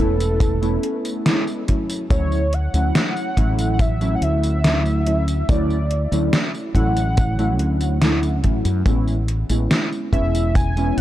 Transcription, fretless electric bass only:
0.00 E1
2.10 D2
2.74 D2
3.37 A1
4.21 D2
5.49 D2
6.12 D2
6.75 A1
7.59 D2
8.44 A1
8.65 F#2
8.86 A1
9.50 A1
10.13 E1
10.97 A1

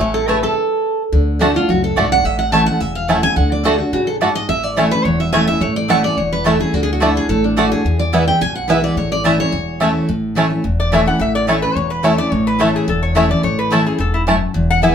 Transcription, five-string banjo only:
Already playing: C#4 E4
0.00 A3
0.14 E4
0.28 A3
0.43 A4
1.41 A3 D4 F#4
1.97 A3 D4 F#4
2.53 A3 C#4 E4
3.09 A3 C#4 E4
3.65 A3 D4 F#4
4.22 A3 D4 F#4
4.77 A3 C#4 E4
5.33 A3 C#4 E4
5.90 A3 C#4 E4
6.46 A3 C#4 E4
7.02 A3 D4 F#4
7.58 A3 D4 F#4
8.14 B3 E4
8.70 B3 E4
9.25 A3 C#4 E4
9.81 A3 C#4 E4
10.37 A3 C#4 E4
10.93 A3 C#4 E4
11.49 A3 C#4 E4
12.04 A3 C#4 E4
12.61 A3 C#4 E4
13.17 A3 C#4 E4
13.72 A3 C#4 E4
14.28 A3 C#4 E4
14.83 B3 E4

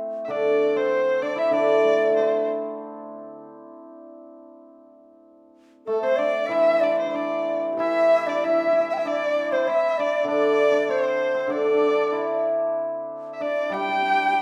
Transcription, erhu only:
0.25 E5
0.31 D5
0.77 C5
1.22 D5
1.38 E5
1.53 D5
2.16 C5
5.88 A4
6.04 C5
6.18 D5
6.52 E5
6.83 D5
6.99 C5
7.15 D5
7.80 E5
8.29 D5
8.44 E5
8.89 E5
8.98 E5
9.07 D5
9.53 C5
9.69 E5
10.00 D5
10.28 D5
10.90 C5
11.52 D5
13.33 E5
13.41 D5
13.72 G5

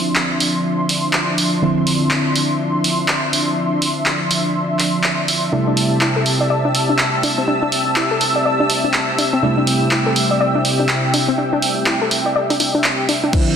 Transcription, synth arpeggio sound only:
5.53 D4
5.67 D4
6.01 E4
6.16 A4
6.40 D5
6.50 D5
6.65 D4
6.89 D4
7.23 D4
7.38 C4
7.48 D4
7.62 D4
7.97 E4
8.11 A4
8.36 D5
8.45 D5
8.60 D4
8.84 D4
9.18 D4
9.33 C4
9.43 D4
9.58 D4
9.92 E4
10.06 A4
10.31 D5
10.40 D5
10.55 D4
10.79 D4
11.14 D4
11.28 C4
11.38 D4
11.53 D4
11.87 E4
12.01 A4
12.26 D5
12.36 D5
12.50 D4
12.60 D4
12.75 D4
13.09 D4
13.23 D4
13.33 D4

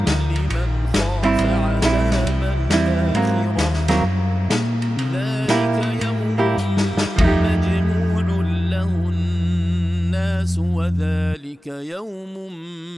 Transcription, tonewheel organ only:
0.06 D2
0.50 A#1
0.94 G1
1.39 A1
1.82 A#1
2.25 C2
2.69 E2
3.13 G#2
3.58 D#2
4.03 F#2
4.50 A#2
4.97 C3
5.48 A#2
6.01 A2
6.57 G2
6.95 G2
7.18 F2

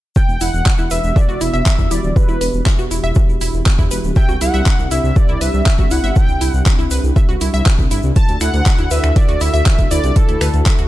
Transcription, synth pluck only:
0.41 E4
0.79 E4
0.91 B4
1.16 E5
1.29 F#4
1.41 E4
1.54 E5
1.91 E4
2.29 E4
2.41 B4
2.66 E5
2.79 F#4
2.91 E4
3.04 E5
3.41 E4
3.79 E4
3.91 B4
4.16 E5
4.29 F#4
4.41 E4
4.54 E5
4.91 E4
5.29 E4
5.41 B4
5.66 E5
5.79 F#4
5.91 E4
6.04 E5
6.41 E4
6.79 E4
6.91 B4
7.16 E5
7.29 F#4
7.41 E4
7.54 E5
7.91 E4
8.41 E4
8.79 E4
8.91 B4
9.16 E5
9.29 F#4
9.41 E4
9.54 E5
9.91 E4
10.29 E4
10.41 B4
10.66 E5
10.79 F#4

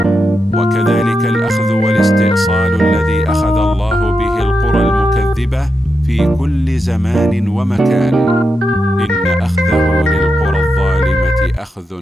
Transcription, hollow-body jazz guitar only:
0.04 F3 A#3 D4
0.86 F3 A#3 D4
1.98 G3 A#3 D#4
2.79 G3 A#3 D#4
4.73 F3 A#3 D4
6.19 F3 A#3 D4
7.14 F3 A#3 D4
7.78 A3 D4 F#4
8.12 A#3 D#4 G4
9.71 A#3 D#4 G4

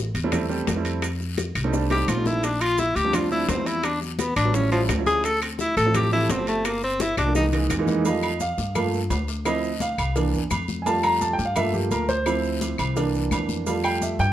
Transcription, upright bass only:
0.14 E2
0.67 F2
1.55 C2
2.08 A#1
2.95 D2
3.48 E2
4.36 A1
4.89 D2
5.77 A1
6.29 G1
7.17 C2
7.70 F2
8.58 G2
9.10 D2
9.98 C2
10.33 E2
10.51 F2
11.39 G2
11.91 D2
12.79 C2
13.31 F2
14.19 G2

